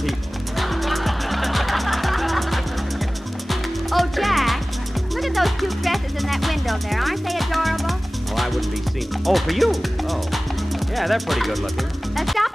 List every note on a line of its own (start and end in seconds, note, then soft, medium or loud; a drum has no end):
0.00 0.28 C#2 loud
0.09 finger snap medium
0.09 kick loud
0.09 closed hi-hat soft
0.09 shaker loud
0.23 shaker medium
0.33 0.77 G#1 loud
0.33 0.40 B3 medium
0.33 mid tom medium
0.33 shaker loud
0.47 clap soft
0.47 closed hi-hat medium
0.47 shaker medium
0.57 0.70 F#4 medium
0.57 kick loud
0.57 clap loud
0.57 closed hi-hat soft
0.57 shaker medium
0.71 0.81 E4 medium
0.71 kick medium
0.71 shaker medium
0.82 1.25 G#1 loud
0.82 shaker loud
0.96 closed hi-hat medium
0.96 shaker medium
1.06 kick loud
1.06 closed hi-hat soft
1.06 mid tom medium
1.06 shaker medium
1.20 1.30 C#4 medium
1.20 shaker medium
1.30 1.99 C#2 medium
1.30 1.43 G#3 loud
1.30 shaker medium
1.44 1.54 C#4 medium
1.44 closed hi-hat medium
1.44 shaker medium
1.55 kick loud
1.55 clap loud
1.55 closed hi-hat soft
1.55 mid tom medium
1.55 shaker loud
1.69 finger snap loud
1.69 shaker medium
1.79 1.87 B3 medium
1.79 shaker loud
1.93 closed hi-hat medium
1.93 shaker medium
2.04 2.96 C#2 loud
2.04 2.16 F#4 medium
2.04 finger snap medium
2.04 kick loud
2.04 closed hi-hat soft
2.04 shaker loud
2.17 2.27 E4 medium
2.17 shaker medium
2.28 mid tom medium
2.28 shaker loud
2.42 closed hi-hat medium
2.42 shaker medium
2.52 kick loud
2.52 clap loud
2.52 closed hi-hat soft
2.52 shaker medium
2.66 2.76 C#4 medium
2.66 kick medium
2.66 shaker medium
2.77 2.89 G#3 loud
2.77 shaker loud
2.90 3.00 C#4 medium
2.90 closed hi-hat medium
2.90 shaker medium
3.01 kick loud
3.01 closed hi-hat soft
3.01 shaker medium
3.15 shaker loud
3.26 3.33 B3 medium
3.26 mid tom medium
3.26 shaker medium
3.39 closed hi-hat medium
3.39 shaker medium
3.50 3.62 F#4 medium
3.50 kick loud
3.50 clap loud
3.50 closed hi-hat soft
3.50 shaker loud
3.64 3.74 E4 medium
3.64 finger snap loud
3.64 shaker medium
3.75 3.84 G#1 medium
3.75 mid tom medium
3.75 shaker loud
3.88 4.18 C#2 loud
3.88 closed hi-hat medium
3.88 shaker medium
3.99 finger snap medium
3.99 kick loud
3.99 closed hi-hat soft
3.99 shaker medium
4.13 4.23 C#4 medium
4.13 shaker medium
4.23 4.67 G#1 loud
4.23 4.36 G#3 loud
4.23 mid tom medium
4.23 shaker loud
4.37 4.47 C#4 medium
4.37 clap soft
4.37 closed hi-hat medium
4.37 shaker medium
4.48 kick loud
4.48 clap loud
4.48 closed hi-hat soft
4.48 shaker medium
4.61 kick medium
4.61 shaker medium
4.72 5.16 G#1 loud
4.72 4.79 B3 medium
4.72 shaker loud
4.86 closed hi-hat medium
4.86 shaker medium
4.96 5.09 F#4 medium
4.96 kick loud
4.96 closed hi-hat soft
4.96 mid tom medium
4.96 shaker medium
5.10 5.20 E4 medium
5.10 shaker loud
5.21 5.71 C#2 medium
5.21 shaker medium
5.35 closed hi-hat medium
5.35 shaker medium
5.45 kick loud
5.45 clap loud
5.45 closed hi-hat soft
5.45 mid tom medium
5.45 shaker loud
5.59 5.69 C#4 medium
5.59 finger snap medium
5.59 shaker medium
5.70 5.88 E2 medium
5.70 5.82 G#3 loud
5.70 shaker loud
5.83 5.93 C#4 medium
5.83 closed hi-hat medium
5.83 shaker medium
5.94 6.87 D#2 loud
5.94 finger snap medium
5.94 kick loud
5.94 closed hi-hat soft
5.94 shaker medium
6.08 6.18 C#4 medium
6.08 shaker medium
6.18 6.31 G#3 loud
6.18 mid tom medium
6.18 shaker medium
6.32 6.42 C#4 medium
6.32 closed hi-hat medium
6.32 shaker medium
6.43 kick loud
6.43 clap loud
6.43 closed hi-hat soft
6.43 shaker medium
6.57 kick medium
6.57 shaker medium
6.67 6.75 B3 medium
6.67 shaker medium
6.81 closed hi-hat medium
6.81 shaker medium
6.92 7.04 F#4 medium
6.92 kick loud
6.92 closed hi-hat soft
6.92 shaker medium
7.05 7.15 D#4 medium
7.05 shaker medium
7.16 mid tom loud
7.16 shaker medium
7.30 closed hi-hat medium
7.30 shaker medium
7.40 kick loud
7.40 clap loud
7.40 closed hi-hat soft
7.40 shaker medium
7.54 7.64 C#4 medium
7.54 finger snap medium
7.54 shaker medium
7.65 7.74 A1 medium
7.65 7.77 G#3 loud
7.65 mid tom medium
7.65 shaker loud
7.78 8.08 D#2 loud
7.78 7.88 C#4 medium
7.78 closed hi-hat medium
7.78 shaker medium
7.89 finger snap medium
7.89 kick loud
7.89 closed hi-hat soft
7.89 shaker medium
8.03 shaker medium
8.13 8.57 A1 loud
8.13 8.21 B3 medium
8.13 mid tom medium
8.13 shaker medium
8.27 clap soft
8.27 closed hi-hat medium
8.27 shaker medium
8.38 8.50 F#4 medium
8.38 kick loud
8.38 clap loud
8.38 closed hi-hat soft
8.38 shaker medium
8.52 8.61 D#4 medium
8.52 kick medium
8.52 shaker medium
8.62 9.06 A1 loud
8.62 shaker medium
8.76 closed hi-hat medium
8.76 shaker medium
8.87 kick loud
8.87 closed hi-hat soft
8.87 mid tom medium
8.87 shaker medium
9.00 9.11 C#4 medium
9.00 shaker medium
9.11 9.79 D#2 medium
9.11 9.23 G#3 loud
9.11 shaker medium
9.25 9.34 C#4 medium
9.25 closed hi-hat medium
9.25 shaker medium
9.35 kick loud
9.35 clap loud
9.35 closed hi-hat soft
9.35 mid tom medium
9.35 shaker medium
9.49 finger snap medium
9.49 shaker medium
9.60 9.67 B3 medium
9.60 shaker medium
9.74 closed hi-hat medium
9.74 shaker medium
9.84 10.77 D#2 loud
9.84 9.97 F#4 medium
9.84 finger snap medium
9.84 kick loud
9.84 closed hi-hat soft
9.84 shaker medium
9.98 10.08 D#4 medium
9.98 shaker medium
10.09 mid tom medium
10.09 shaker medium
10.22 closed hi-hat medium
10.22 shaker medium
10.33 kick loud
10.33 clap loud
10.33 closed hi-hat soft
10.33 shaker medium
10.47 10.57 C#4 medium
10.47 kick medium
10.47 shaker medium
10.57 10.70 G#3 loud
10.57 shaker medium
10.71 10.81 C#4 medium
10.71 closed hi-hat medium
10.71 shaker soft
10.82 kick loud
10.82 closed hi-hat soft
10.82 shaker medium
10.96 shaker medium
11.06 11.14 B3 medium
11.06 mid tom medium
11.06 shaker medium
11.20 closed hi-hat medium
11.20 shaker medium
11.31 11.43 F#4 medium
11.31 kick loud
11.31 clap loud
11.31 closed hi-hat soft
11.31 shaker medium
11.44 11.54 D#4 medium
11.44 finger snap medium
11.44 shaker medium
11.55 11.65 A1 medium
11.55 mid tom medium
11.55 shaker loud
11.68 11.99 D#2 loud
11.68 closed hi-hat medium
11.68 shaker soft
11.79 finger snap medium
11.79 kick loud
11.79 closed hi-hat soft
11.79 shaker medium
11.93 12.03 C#4 medium
11.93 shaker medium
12.04 12.33 A1 loud
12.04 12.16 G#3 loud
12.04 mid tom medium
12.04 shaker medium
12.17 12.27 C#4 medium
12.17 clap soft
12.17 closed hi-hat medium
12.17 shaker medium
12.28 kick loud
12.28 clap loud
12.28 closed hi-hat soft
12.28 shaker medium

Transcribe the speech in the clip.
people. Oh, Jack, look at those cute dresses in that window there. Aren't they adorable? Oh, I wouldn't be seen. Oh, for you? Oh. Yeah, they're pretty good looking. Uh, stop